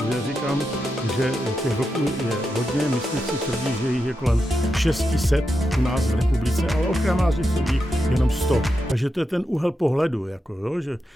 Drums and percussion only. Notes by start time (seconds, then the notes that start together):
0.00 snare
0.11 snare, open hi-hat, tambourine, high bongo, shaker
0.24 closed hi-hat, cowbell, shaker
0.35 snare, closed hi-hat, tambourine, shaker
0.49 snare, closed hi-hat
0.60 snare, open hi-hat, tambourine, shaker
0.73 snare, closed hi-hat, high bongo, high conga, shaker
0.84 snare, closed hi-hat, tambourine, shaker
0.98 snare, closed hi-hat, high woodblock
1.09 snare, open hi-hat, tambourine, shaker
1.22 snare, closed hi-hat, high conga, shaker
1.34 snare, closed hi-hat, tambourine, shaker
1.46 snare, closed hi-hat, high bongo
1.58 snare, open hi-hat, tambourine, shaker
1.71 snare, closed hi-hat, high conga, shaker
1.82 snare, closed hi-hat, tambourine, shaker
1.95 snare, closed hi-hat, high woodblock
2.07 snare, open hi-hat, tambourine, high bongo, high conga, shaker
2.19 snare, closed hi-hat, shaker
2.30 snare, closed hi-hat, tambourine, shaker
2.44 snare, closed hi-hat
2.56 snare, open hi-hat, tambourine, shaker
2.68 snare, closed hi-hat, high conga, shaker
2.79 snare, closed hi-hat, tambourine, high bongo, shaker
2.93 snare, closed hi-hat, high woodblock
3.04 snare, open hi-hat, tambourine, shaker
3.16 snare, closed hi-hat, cowbell, high conga, shaker
3.28 snare, closed hi-hat, tambourine, shaker
3.41 snare, closed hi-hat, high bongo
3.53 snare, open hi-hat, tambourine, high conga, shaker
3.65 snare, closed hi-hat, cowbell, shaker
4.26 kick, closed hi-hat, crash, tambourine, shaker
4.39 snare, closed hi-hat
4.51 open hi-hat, tambourine, high bongo, shaker
4.63 snare, closed hi-hat, cowbell, high conga, shaker
4.74 kick, snare, clap, closed hi-hat, tambourine
4.88 closed hi-hat, cowbell
4.99 open hi-hat, tambourine, shaker
5.12 closed hi-hat, high conga, shaker
5.23 kick, closed hi-hat, tambourine, high bongo, shaker
5.37 closed hi-hat
5.48 open hi-hat, tambourine, shaker
5.61 snare, closed hi-hat, high conga, shaker
5.73 kick, snare, clap, closed hi-hat, tambourine, shaker
5.85 snare, closed hi-hat, high bongo, high woodblock
5.96 open hi-hat, tambourine, cowbell, high conga, shaker
6.10 closed hi-hat, shaker
6.21 kick, closed hi-hat, tambourine, shaker
6.34 closed hi-hat
6.46 open hi-hat, tambourine, shaker
6.58 closed hi-hat, cowbell, high bongo, high conga, shaker
6.69 kick, snare, clap, closed hi-hat, tambourine, shaker
6.83 closed hi-hat, cowbell
6.95 clap, open hi-hat, tambourine, shaker
7.07 snare, closed hi-hat, high conga, shaker
7.18 kick, closed hi-hat, tambourine, high bongo, shaker
7.32 closed hi-hat
7.43 open hi-hat, tambourine, high conga, shaker
7.56 closed hi-hat, shaker
7.67 kick, snare, clap, closed hi-hat, tambourine, shaker
7.80 snare, closed hi-hat, high woodblock
7.92 open hi-hat, tambourine, high bongo, shaker
8.05 closed hi-hat, shaker
8.16 kick, closed hi-hat, tambourine, shaker
8.29 snare, closed hi-hat
8.41 open hi-hat, tambourine, shaker
8.53 snare, closed hi-hat, cowbell, high bongo, high conga, shaker
8.65 kick, snare, clap, closed hi-hat, tambourine
8.78 closed hi-hat, cowbell